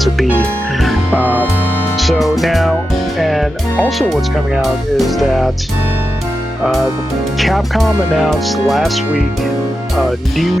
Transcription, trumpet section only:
0.29 0.77 F4 loud
0.29 0.77 A#4 loud
0.29 0.77 C#5 loud
0.29 0.77 G#5 loud
0.83 2.35 A4 loud
0.83 2.35 D#5 loud
0.83 2.35 F#5 loud
0.83 2.35 C6 loud
2.38 2.54 D#4 medium
2.38 2.54 A4 medium
2.38 2.54 C5 medium
2.38 2.54 F5 loud
2.55 2.90 D#4 medium
2.55 2.90 A4 medium
2.55 2.91 C5 medium
2.55 2.90 F#5 medium
2.91 3.40 C#4 medium
2.91 3.40 F4 medium
2.91 3.40 A#4 medium
2.91 3.40 F#5 medium
3.63 4.10 F#4 loud
3.63 4.11 C#5 loud
3.63 4.11 F5 loud
3.63 4.10 A#5 loud
4.15 4.49 C#4 medium
4.15 4.47 F4 medium
4.15 4.49 A#4 medium
4.15 4.49 F#5 loud
4.49 4.64 C4 medium
4.49 4.64 F4 medium
4.49 4.64 A4 medium
4.49 4.64 D#5 medium
4.65 4.81 C#4 medium
4.65 4.82 F#4 medium
4.65 4.81 A#4 medium
4.65 4.82 F5 loud
5.00 5.49 D#4 medium
5.00 5.49 A4 medium
5.00 5.49 C5 medium
5.00 5.49 F5 medium
5.70 6.19 F#4 loud
5.70 6.19 C5 loud
5.70 6.19 D#5 loud
5.70 6.19 A5 loud
6.21 6.55 D#4 medium
6.21 6.55 A4 medium
6.21 6.55 C5 medium
6.21 6.55 F5 loud
6.56 7.10 C4 medium
6.56 7.10 F#4 medium
6.56 7.10 A4 medium
6.56 7.10 D#5 loud
7.11 7.63 C#4 medium
7.11 7.63 G#4 medium
7.11 7.63 A#4 medium
7.11 7.64 F5 loud
7.81 8.30 C#4 loud
7.81 8.29 G#4 medium
7.81 8.29 A#4 loud
7.81 8.30 F5 loud
8.34 8.86 F4 loud
8.34 8.86 A#4 medium
8.34 8.86 C#5 loud
8.34 8.86 G#5 loud
8.86 9.34 C#4 medium
8.86 9.35 G#4 medium
8.86 9.35 A#4 medium
8.86 9.35 F5 loud
9.39 9.74 A#3 medium
9.39 9.74 F4 medium
9.39 9.73 G#4 medium
9.39 9.74 C#5 medium
9.74 9.90 C#4 medium
9.74 9.90 G#4 medium
9.74 9.90 A#4 medium
9.74 9.90 F5 medium
9.91 10.07 C#4 medium
9.91 10.07 G#4 medium
9.91 10.07 A#4 medium
9.91 10.07 F5 medium
10.27 10.58 C4 medium
10.27 10.58 F#4 medium
10.27 10.58 A4 medium
10.27 10.58 D#5 medium

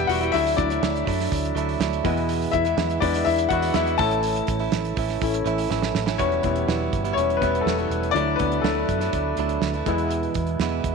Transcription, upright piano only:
0.00 0.29 G3 medium
0.00 0.30 B3 medium
0.00 0.36 D4 medium
0.00 0.34 E4 medium
0.00 0.36 G4 medium
0.00 0.36 D5 medium
0.00 0.32 E5 loud
0.00 0.35 G5 loud
0.07 0.15 F#4 medium
0.07 0.13 F#5 medium
0.32 0.56 E4 medium
0.32 0.58 E5 loud
0.56 1.27 F#3 medium
0.56 1.52 D4 medium
0.56 1.28 E4 medium
0.56 1.51 D5 medium
2.04 2.74 G#3 medium
2.04 2.74 B3 soft
2.04 2.52 E4 medium
2.52 2.99 E4 medium
2.52 2.98 E5 medium
3.00 3.24 G#3 medium
3.00 3.24 B3 soft
3.00 3.25 D4 medium
3.00 3.24 E4 medium
3.00 3.27 D5 medium
3.25 3.50 E4 medium
3.25 3.51 E5 loud
3.49 3.74 F#4 medium
3.49 3.73 F#5 loud
3.73 3.98 E4 medium
3.73 4.00 E5 medium
3.98 4.32 A3 medium
3.98 4.32 C#4 soft
3.98 4.32 E4 medium
3.98 5.67 A4 medium
3.98 5.66 A5 loud
5.22 5.44 A3 soft
5.22 5.44 C#4 soft
5.22 5.45 E4 medium
6.18 7.14 C#4 medium
6.18 7.12 C#5 medium
6.43 8.11 G3 soft
6.43 7.39 B3 medium
6.43 8.11 E4 medium
7.13 7.23 C#4 medium
7.13 7.19 C#5 medium
7.37 7.65 B4 medium
7.41 7.64 B3 medium
7.61 8.14 A4 medium
7.66 8.12 A3 medium
8.11 8.84 F#3 medium
8.11 8.38 D4 medium
8.11 8.85 E4 medium
8.11 8.39 D5 loud
8.36 8.62 B3 medium
8.36 8.61 B4 medium
8.61 9.10 A3 medium
8.61 9.08 A4 medium
9.86 10.94 G#3 soft
9.86 10.94 B3 medium
9.86 10.94 E4 medium

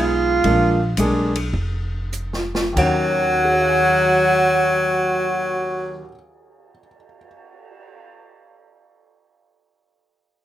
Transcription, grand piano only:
0.00 0.41 G#3 medium
0.00 0.42 B3 medium
0.00 0.42 D#4 soft
0.00 0.42 G#4 medium
0.45 0.77 G#3 medium
0.45 0.77 A#3 medium
0.45 0.78 D4 medium
0.45 0.78 F4 medium
0.98 1.32 G#3 medium
0.98 1.32 A#3 medium
0.98 1.33 D4 medium
0.98 1.33 G#4 medium
2.73 6.02 D#2 medium
2.73 6.05 D#3 medium
2.79 6.08 F#3 soft
2.79 6.11 C#4 medium
2.85 6.14 F#4 medium
3.45 6.70 G#4 soft
3.52 6.77 C#5 soft
3.61 6.86 F5 soft
3.69 6.95 G#5 soft
3.79 7.04 C#6 soft
3.90 7.15 F6 soft
4.02 7.27 G#6 soft

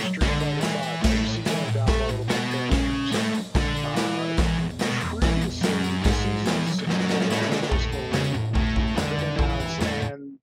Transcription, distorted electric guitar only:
0.01 muted distorted electric guitar stroke medium
0.22 0.61 D3 medium
0.22 0.63 D4 loud
0.61 1.02 E3 medium
0.61 1.04 E4 loud
1.03 1.24 A2 medium
1.03 1.24 A3 loud
1.25 1.42 A2 medium
1.47 1.66 E3 medium
1.47 1.67 E4 medium
1.66 1.83 A2 medium
1.87 2.08 A3 medium
1.87 2.08 A4 medium
2.09 2.26 A2 medium
2.28 2.69 B2 medium
2.28 2.70 B3 loud
2.70 3.10 C#3 medium
2.70 3.12 C#4 loud
3.10 3.32 A2 medium
3.10 3.33 A3 loud
3.33 muted distorted electric guitar stroke medium
3.55 3.95 D3 medium
3.55 3.96 D4 medium
3.95 4.37 E3 loud
3.95 4.37 E4 loud
4.37 4.57 E2 medium
4.37 4.58 E3 loud
4.58 4.75 E2 medium
4.79 5.00 B2 medium
4.79 5.00 B3 medium
5.01 5.17 E2 medium
5.22 5.42 E3 medium
5.22 5.42 E4 medium
5.42 5.59 E2 medium
5.61 6.04 F#2 loud
5.61 6.05 F#3 loud
6.04 6.45 G#2 medium
6.04 6.46 G#3 medium
6.46 6.66 E2 medium
6.46 6.67 E3 medium
6.67 muted distorted electric guitar stroke medium
6.87 7.28 F#2 medium
6.87 7.29 F#3 loud
7.29 7.48 A2 medium
7.29 7.49 A3 medium
7.48 7.69 D3 medium
7.48 7.70 D4 loud
7.69 8.11 A2 medium
7.69 8.12 A3 loud
8.12 8.33 C#3 medium
8.12 8.33 C#4 medium
8.34 8.51 A2 medium
8.54 8.96 A2 medium
8.54 8.96 A3 medium
8.96 9.36 D3 medium
8.96 9.37 D4 loud
9.36 9.79 E3 medium
9.36 9.79 E4 loud
9.79 10.00 A2 medium
9.79 10.01 A3 medium
10.01 10.12 A2 medium

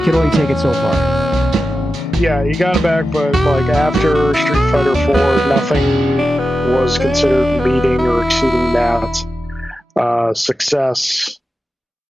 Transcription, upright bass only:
0.13 0.25 C#2 medium
0.33 0.70 E2 medium
0.93 1.18 E1 medium
1.32 1.45 B1 medium
1.52 1.89 G#1 loud
2.13 2.50 A1 loud
2.74 3.11 D2 medium
3.33 3.71 E1 medium
3.94 4.31 A1 medium
4.54 4.79 B1 loud
4.94 5.06 D#2 medium
5.13 5.51 D#2 medium
5.75 9.63 E1 medium

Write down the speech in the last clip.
could only take it so far. Yeah, he got him back, but like after Street Fighter Four, nothing was considered meeting or exceeding that uh, success